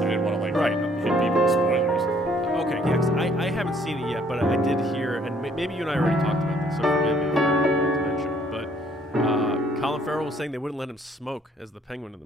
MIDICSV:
0, 0, Header, 1, 2, 480
1, 0, Start_track
1, 0, Tempo, 786370
1, 1748, Time_signature, 4, 2, 24, 8
1, 6361, End_track
2, 0, Start_track
2, 0, Title_t, "Grand piano"
2, 0, Program_c, 0, 0
2, 0, Control_c, 0, 64, 127
2, 0, Note_on_c, 0, 44, 55
2, 0, Note_on_c, 0, 53, 49
2, 0, Note_on_c, 0, 58, 50
2, 0, Note_on_c, 0, 60, 63
2, 334, Note_on_c, 0, 74, 70
2, 338, Note_on_c, 0, 62, 62
2, 617, Note_off_c, 0, 53, 0
2, 626, Note_on_c, 0, 53, 44
2, 634, Note_on_c, 0, 56, 42
2, 635, Note_off_c, 0, 58, 0
2, 640, Note_off_c, 0, 74, 0
2, 641, Note_off_c, 0, 62, 0
2, 644, Note_on_c, 0, 58, 45
2, 661, Note_off_c, 0, 60, 0
2, 666, Note_on_c, 0, 65, 61
2, 668, Note_on_c, 0, 68, 60
2, 668, Note_on_c, 0, 72, 67
2, 670, Note_on_c, 0, 60, 64
2, 799, Note_off_c, 0, 65, 0
2, 800, Note_off_c, 0, 68, 0
2, 800, Note_off_c, 0, 72, 0
2, 801, Note_off_c, 0, 60, 0
2, 826, Note_on_c, 0, 65, 62
2, 826, Note_on_c, 0, 72, 77
2, 828, Note_on_c, 0, 60, 62
2, 828, Note_on_c, 0, 68, 56
2, 1023, Note_off_c, 0, 72, 0
2, 1032, Note_on_c, 0, 72, 47
2, 1151, Note_on_c, 0, 70, 49
2, 1178, Note_off_c, 0, 72, 0
2, 1258, Note_off_c, 0, 68, 0
2, 1263, Note_off_c, 0, 65, 0
2, 1264, Note_off_c, 0, 60, 0
2, 1267, Note_on_c, 0, 68, 52
2, 1317, Note_off_c, 0, 70, 0
2, 1381, Note_on_c, 0, 65, 60
2, 1496, Note_off_c, 0, 68, 0
2, 1508, Note_on_c, 0, 63, 63
2, 1593, Note_off_c, 0, 65, 0
2, 1626, Note_on_c, 0, 62, 55
2, 1655, Note_off_c, 0, 63, 0
2, 1729, Note_on_c, 0, 40, 52
2, 1731, Note_off_c, 0, 44, 0
2, 1736, Note_on_c, 0, 47, 46
2, 1738, Note_on_c, 0, 55, 45
2, 1743, Note_off_c, 0, 53, 0
2, 1743, Note_off_c, 0, 62, 0
2, 1747, Note_on_c, 0, 57, 46
2, 1748, Note_off_c, 0, 56, 0
2, 1752, Note_off_c, 0, 58, 0
2, 1753, Note_on_c, 0, 62, 48
2, 1755, Control_c, 0, 64, 0
2, 1760, Note_on_c, 0, 66, 56
2, 1853, Control_c, 0, 64, 127
2, 2231, Note_on_c, 0, 67, 50
2, 2458, Note_on_c, 0, 69, 46
2, 2609, Note_off_c, 0, 67, 0
2, 2688, Note_off_c, 0, 55, 0
2, 2692, Note_on_c, 0, 45, 46
2, 2697, Note_on_c, 0, 55, 49
2, 2697, Note_on_c, 0, 60, 51
2, 2699, Note_off_c, 0, 40, 0
2, 2700, Note_on_c, 0, 61, 46
2, 2702, Note_off_c, 0, 47, 0
2, 2705, Note_on_c, 0, 65, 54
2, 2708, Note_off_c, 0, 57, 0
2, 2710, Note_off_c, 0, 62, 0
2, 2714, Note_off_c, 0, 66, 0
2, 2717, Control_c, 0, 64, 0
2, 2799, Note_off_c, 0, 69, 0
2, 2808, Control_c, 0, 64, 127
2, 3630, Note_on_c, 0, 38, 57
2, 3651, Note_on_c, 0, 52, 59
2, 3660, Note_off_c, 0, 45, 0
2, 3662, Note_off_c, 0, 55, 0
2, 3662, Note_off_c, 0, 60, 0
2, 3663, Note_off_c, 0, 61, 0
2, 3666, Note_off_c, 0, 65, 0
2, 3675, Control_c, 0, 64, 0
2, 3677, Note_on_c, 0, 54, 51
2, 3697, Note_on_c, 0, 64, 68
2, 3799, Control_c, 0, 64, 127
2, 4170, Note_on_c, 0, 66, 68
2, 4170, Note_on_c, 0, 74, 88
2, 4174, Note_on_c, 0, 62, 65
2, 4174, Note_on_c, 0, 69, 73
2, 4459, Note_on_c, 0, 50, 44
2, 4467, Note_off_c, 0, 66, 0
2, 4469, Note_on_c, 0, 57, 39
2, 4476, Note_on_c, 0, 66, 49
2, 4477, Note_off_c, 0, 74, 0
2, 4479, Note_off_c, 0, 62, 0
2, 4479, Note_off_c, 0, 69, 0
2, 4486, Note_off_c, 0, 66, 0
2, 4493, Note_on_c, 0, 73, 81
2, 4495, Note_on_c, 0, 66, 70
2, 4497, Note_on_c, 0, 61, 65
2, 4497, Note_on_c, 0, 69, 64
2, 4632, Note_off_c, 0, 73, 0
2, 4633, Note_off_c, 0, 66, 0
2, 4634, Note_off_c, 0, 61, 0
2, 4634, Note_off_c, 0, 69, 0
2, 4664, Note_on_c, 0, 61, 59
2, 4664, Note_on_c, 0, 69, 55
2, 4664, Note_on_c, 0, 73, 71
2, 4666, Note_on_c, 0, 66, 60
2, 5101, Note_off_c, 0, 61, 0
2, 5101, Note_off_c, 0, 69, 0
2, 5101, Note_off_c, 0, 73, 0
2, 5102, Note_off_c, 0, 66, 0
2, 5568, Note_off_c, 0, 38, 0
2, 5578, Note_off_c, 0, 52, 0
2, 5578, Note_on_c, 0, 46, 56
2, 5579, Note_off_c, 0, 50, 0
2, 5581, Note_on_c, 0, 56, 50
2, 5584, Note_off_c, 0, 57, 0
2, 5584, Note_on_c, 0, 61, 48
2, 5586, Note_on_c, 0, 66, 61
2, 5588, Note_on_c, 0, 62, 48
2, 5591, Note_off_c, 0, 54, 0
2, 5593, Control_c, 0, 64, 0
2, 5601, Note_off_c, 0, 64, 0
2, 5717, Control_c, 0, 64, 127
2, 6361, Note_off_c, 0, 46, 0
2, 6361, Note_off_c, 0, 56, 0
2, 6361, Note_off_c, 0, 61, 0
2, 6361, Note_off_c, 0, 62, 0
2, 6361, Note_off_c, 0, 66, 0
2, 6361, End_track
0, 0, End_of_file